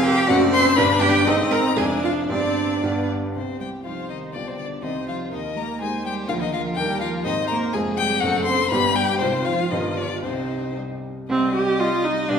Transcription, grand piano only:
Already playing: F1 F2 G#3 F4 C5
0.30 F#1 F#2 A3 D4 C5
0.77 G1 G2 B3 D4 B4
1.27 G#1 G#2 G#3 C4 C5
1.77 F1 F2 G#3 D4 G#4
2.29 G1 G2 C4 D4 G4
2.83 G1 G2 B3 D4 G4
3.35 C2 C3
3.85 G3 D#4 G4
4.35 B1 B2 G3 F4 G4
4.82 C2 C3 C4 D#4 G4
5.32 D#2 D#3
5.80 A#3 D#4 G4
6.28 D2 D3 A#3 G#4 A#4
6.77 D#2 D#3 A#3 G4 A#4
7.25 G#1 G#2 G#3 G4 C5
7.74 F1 F2 G#3 F4 C5
8.22 F#1 F#2 A3 D4 C5
8.71 G1 G2 G3 G4 D5
9.21 G#1 G#2 C4 D#4 C5
9.71 G1 G2 G3 G4 B4
10.23 C2 C3
10.77 G3 G4 D#5
11.29 C2 C3
11.79 G3 G4 D#5
12.29 B1 B2 G3 G4 F5

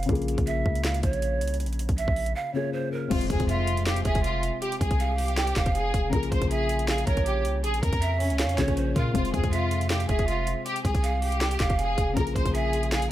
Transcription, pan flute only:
0.47 E5
0.85 F5
1.03 C#5
1.98 E5
2.35 F5
2.54 C#5
2.73 C5
2.92 A#4
3.48 E5
3.86 F5
4.05 E5
5.00 F5
5.37 G5
5.56 F5
6.51 E5
6.89 F5
7.07 C#5
8.01 E5
8.39 F5
8.58 C#5
8.77 C5
8.96 A#4
9.52 E5
9.90 F5
10.09 E5
11.03 F5
11.41 G5
11.60 F5
12.54 E5
12.92 F5

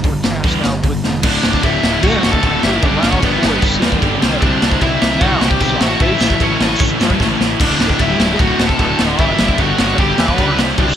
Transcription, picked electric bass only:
0.04 G1
0.25 G1
0.44 E2
0.64 G1
0.84 G1
1.05 E1
1.23 D1
1.44 D1
1.63 D1
1.83 D1
2.03 D1
2.23 D1
2.43 D1
2.63 F#1
2.83 G1
3.03 G1
3.22 G1
3.44 G1
3.62 G1
3.83 E2
4.02 G1
4.23 C2
4.42 C2
4.62 C2
4.81 C2
5.02 C2
5.21 C2
5.41 C2
5.61 B1
5.80 A1
6.00 A1
6.20 A1
6.40 A1
6.60 A1
6.80 A1
7.00 G2
7.20 A1
7.40 A1
7.60 D1
7.80 D1
7.99 D1
8.19 D1
8.39 D1
8.59 D1
8.79 D1
8.99 D1
9.19 G1
9.39 G1
9.58 G1
9.79 G1
9.98 G1
10.19 E2
10.38 C#2
10.59 C2
10.78 C2

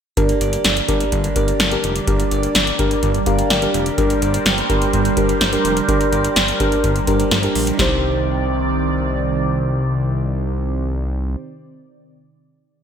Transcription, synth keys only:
0.17 D4 G4 A#4
0.88 D4 G4 A#4
1.36 D4 G4 A#4
1.72 D4 G4 A#4
2.07 D4 G4 A#4
2.79 D4 G4 A#4
3.27 D4 G4 A#4 F5
3.50 G5
3.62 D4 G4 A#4
3.98 D4 G4 A#4
4.70 D4 G4 A#4
5.17 D4 G4 A#4
5.53 D4 G4 A#4
5.89 D4 G4 A#4
6.60 D4 G4 A#4
7.08 D4 G4 A#4
7.43 D4 G4 A#4
7.77 D#4 G4 C5

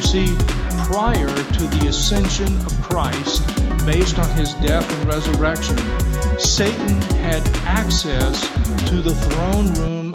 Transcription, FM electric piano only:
0.04 C#4 D#4 F4 F#4 G#4
1.15 C#4 D#4 F4 F#4 G#4
1.81 D4 E4 F#4 G4 A4
3.26 D4 E4 F#4 G4 B4
3.57 F#3 G#3 A#3 B3 C#4
4.67 F#3 G#3 A#3 B3 C#4
5.34 B3 C#4 D#4 E4 F#4
6.79 B3 C#4 D#4 E4 G#4
7.10 C#4 D#4 F4 F#4 G#4
8.21 C#4 D#4 F4 F#4 G#4
8.87 D4 E4 F#4 G4 A4

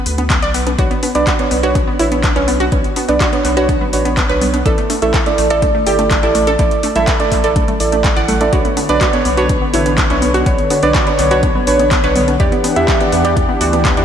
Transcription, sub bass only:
0.06 D2
0.42 B1
0.79 B1
1.15 B1
1.51 B1
2.00 A1
2.36 B1
2.72 B1
3.09 B1
3.45 B1
3.93 A1
4.29 B1
4.66 A1
5.02 A1
5.38 A1
5.87 G1
6.23 A1
6.59 A1
6.96 A1
7.32 A1
7.80 A1
8.16 A1
8.53 B1
8.89 B1
9.25 B1
9.74 A1
10.10 B1
10.46 B1
10.83 B1
11.19 B1
11.67 A1
12.04 B1
12.40 E2
12.76 E2
13.12 E2
13.61 D2
13.97 E2

